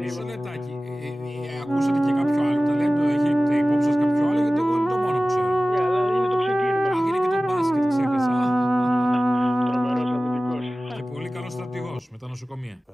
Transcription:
Already playing: B2 B3
1.64 C#4
2.24 D4
4.59 E4
4.87 F#4
6.44 G4
6.94 E4
7.14 F#4
7.31 B2 G4
7.43 G4
7.47 F#4
7.60 E4
7.74 D4
7.91 C#4
8.07 C4
8.26 B3

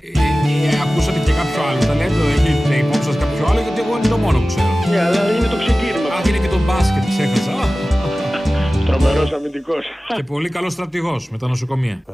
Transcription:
0.14 D2 D3 F#3 A3 D4 E4 A4 A5, kick, closed hi-hat
0.42 D3 A3 D4 E4 A4 F#5, closed hi-hat
0.56 A3 D4 E4 A4
0.70 D3 F#3 A3 D4 E4 A4, snare, closed hi-hat
0.96 A3 D4 E4 A4, kick, closed hi-hat
1.11 A3 D4 E4 A4
1.24 A3 D4 E4 F#4 A4 E5, kick, closed hi-hat
1.38 A3 D4 E4 A4
1.52 A3 D4 E4 A4 D5, closed hi-hat
1.77 D3 F#3 A3 D4 E4 A4, closed hi-hat
1.82 A1, snare
1.92 D4 E4 A4
1.96 A3
2.07 A1 D3 A3 D4 E4 E5, closed hi-hat
2.11 A4
2.24 snare
2.36 D2 D3 F#3 A3 D4 E4 A4 F#5, kick, closed hi-hat
2.62 D3 A3 D4 E4 A4 D5, closed hi-hat
2.75 A3 D4 E4 A4
2.91 D3 F#3 A3 D4 E4 A4, snare, closed hi-hat
3.15 A3 D4 E4 A4
3.20 kick, closed hi-hat
3.32 A3 D4 E4 A4
3.44 A3 D4 E4 F#4 A4, kick, closed hi-hat
3.58 A3 D4 E4 A4
3.72 A3 D4 E4
3.76 A4, closed hi-hat
4.02 A1 D3 F#3 A3 D4 E4 A4, snare, closed hi-hat
4.14 A3 D4 E4 A4
4.29 F2 F3 G3 C4 G4 A4, kick, closed hi-hat
4.56 F2 F3 G3 C4 G4 A4 A5, closed hi-hat
4.83 F3 G3 C4 G4 A4 F5, closed hi-hat
4.99 C4 G4 A4
5.13 F3 G3 A3 C4 G4 A4, snare, closed hi-hat
5.41 G3 C4 G4 A4, kick, closed hi-hat
5.55 C4 G4 A4
5.66 G3 C4 E5, kick, closed hi-hat
5.70 G4 A4
5.80 C4 G4 A4
5.94 G3 A3 C4 G4 D5, closed hi-hat
5.98 A4
6.22 C2 F3 G3 C4 G4 C5, snare, closed hi-hat
6.26 A4
6.51 C2 F3 G3 C4 G4 A4, closed hi-hat
6.76 G2 G3 D4 G4 G5, kick
6.80 B4, closed hi-hat
7.03 G3 D4 F#5
7.07 G3 G4 B4, closed hi-hat
7.20 D4 G4 B4
7.34 G3 B3 D4 G4 B4, snare, closed hi-hat
7.58 G3 D4 E5
7.63 G4 B4, kick, closed hi-hat
7.76 D4 G4 B4
7.87 G3 D4 D5, kick
7.91 G4 B4, closed hi-hat
8.04 D4 G4 B4
8.17 G3 B3 D4 G4, closed hi-hat
8.21 B4
8.45 D2 G3 D4 G4 B4, snare, closed hi-hat
8.59 high tom
8.72 D#2 G3 D4 G4 B4, closed hi-hat, mid tom
8.87 floor tom
8.99 D2 D3 F#3 A3 D4 E4 F#4 A4 D5, kick, crash

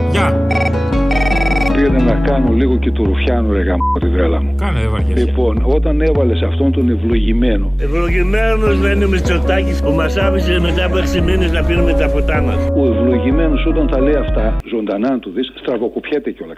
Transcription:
Already playing: E2 A2 B3 B4
0.15 A2 C#4 C#5
0.35 C#3
0.54 C#3 C#4 C#5
0.73 B3 C#4 B4
0.92 F#1 F#2 C#4 C#5
1.12 D#4 D#5
1.31 F#2 E3 E4
1.51 F#2
1.60 C#4 C#5
1.70 F#2 D#4 D#5
1.89 F#1 E3
1.99 E3 E4
2.09 E3
2.27 C#4
2.47 C#2
3.05 C#2
4.02 C#2
4.99 C#2
5.57 A1
6.15 E2
7.12 F#1
8.09 F#1
8.66 C#2 C#4 C#5
9.25 C#2 B3 B4
9.44 C#4 C#5
9.83 C#4 C#5
10.02 B3 B4
10.21 C#2 C#4 C#5
10.41 D#4 D#5
10.60 E3 E4
10.90 C#4 C#5
10.98 C#4 C#5
11.18 C#2 D#4 D#5
11.38 E3 E4
11.57 D#4 D#5
11.76 A1 C#4 C#5
12.35 E2 B3 B4
12.53 C#4 C#5
12.93 C#4 C#5
13.12 B3 B4
13.31 F#1 C#4 C#5
13.51 D#4 D#5
13.70 E3 E4
13.99 C#4 C#5
14.09 D#4 D#5
14.28 F#1
14.38 E3 E4

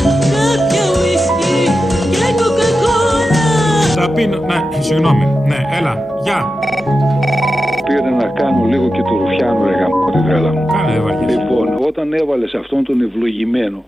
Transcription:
0.05 C#3 E5
0.19 B4
0.34 C#5
0.42 C#4
0.47 B4
0.59 E5
0.73 B4
0.88 C#5
1.00 B4
1.15 E5
1.29 B5
1.43 C#5
1.51 C#4
1.55 B4
1.67 F#2 G#5
1.82 A#4
1.94 B4
2.05 C#4 A#4
2.21 G#5
2.34 A#4
2.49 C#5
2.61 A#4
2.74 G#5
2.88 A#5
3.02 C#5
3.13 C#4
3.17 A#4
3.30 D#2 F#5
3.43 A#4
3.57 B4
3.67 D#4
3.73 A#4
3.89 F#5
4.01 A#4
4.14 D#5
4.30 A#4
4.43 F#5
4.56 A#5
4.74 D#5
4.85 D#4
4.89 A#4
5.05 C#2 G#5
5.22 C#5
5.36 D#5
5.50 C#5
5.64 G#5
5.80 C#5
5.97 E5
6.09 C#5
6.26 G#5
6.41 C#6
6.57 E5
6.72 C#5
6.86 C#2 G#5
7.01 E5 G#5
7.16 B4
7.28 E5 G#5
7.42 B5
7.55 E5 G#5
7.69 B4
7.84 E5 G#5
7.98 E5
8.11 E5 G#5
8.23 B4
8.37 E5 G#5
8.49 F#2 G#5
8.64 C#5 G#5
8.79 A#4
8.91 C#5 G#5
9.05 A#5
9.20 C#4 C#5 G#5
9.31 A#4
9.47 C#5 G#5
9.60 C#4 C#5
9.73 C#5 G#5
9.87 A#4
9.95 C#4
10.02 C#5 G#5
10.14 D#2 F#5
10.29 D#5 F#5
10.43 A#4
10.56 D#5 F#5
10.69 A#5
10.84 D#5 F#5
10.88 D#4
10.96 A#4
11.09 D#5 F#5
11.21 D#4 D#5
11.36 D#5 F#5
11.52 A#4
11.62 D#4
11.66 D#5 F#5

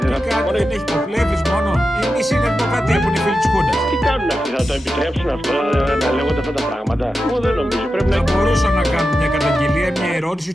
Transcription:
Already playing: D4 D5
0.02 D2, kick
0.16 C4 C5, snare
0.31 A3 D4 F4 D5, snare
0.48 C4 C5
0.59 A1, kick
0.75 D4 D5
0.88 A3 D4 G#4, snare
1.17 D2 E4 E5, kick
1.41 D4 E4 D5
1.45 A3 D4 G#4, snare
1.74 B1 F4 F5, kick
2.01 A3 C4 D4 E4 C5, snare
2.30 A1 D4 D5, kick
2.46 E5, snare
2.59 A3 C4 E4 F4 F5, snare
2.77 E5
2.86 E2 G#4, kick
2.91 G#5
3.02 A4 A5, snare
3.16 A3 C4 E4 G#4 G#5, snare
3.31 A4 A5
3.45 D2, kick
3.73 A3 D4 F4 B4 B5, snare
3.88 snare
4.02 A1 A4 A5, kick
4.15 G#4 G#5
4.31 A3 D4 F4, snare
4.45 snare
4.59 D2, kick, crash
4.74 snare
4.87 A3 D4 F4, snare
5.16 A1 F3 F4, kick
5.26 F4
5.30 E3 E4
5.43 F3 A3 D4 F4, snare
5.59 G#3 G#4
5.73 D2, kick
5.87 A3 A4, snare
6.01 A3 B3 D4 F4 B4, snare
6.07 C5
6.14 B3 B4
6.30 A1, kick
6.44 snare
6.58 A3 D4 F4, snare
6.86 A1, kick
7.15 A3 C4 E4, snare
7.29 snare
7.43 F1 A3 A4, kick
7.56 G#3 G#4
7.70 A3 C4 E4 A4, snare
7.86 B3 B4
8.00 E1, kick
8.12 C5, snare
8.17 C4
8.26 G#3 B3 E4 D5, snare
8.31 D4
8.57 B1, kick
8.69 D4 E4
8.82 C4 C5, snare
8.86 G#3 B3 E4
8.97 D4 D5, snare
9.13 D2, kick
9.41 A3 D4 F4 E5, snare
9.55 D5, snare
9.69 A1, kick
9.84 C4 C5
9.96 A3 B3 D4 F4 B4, snare
10.11 C4 C5

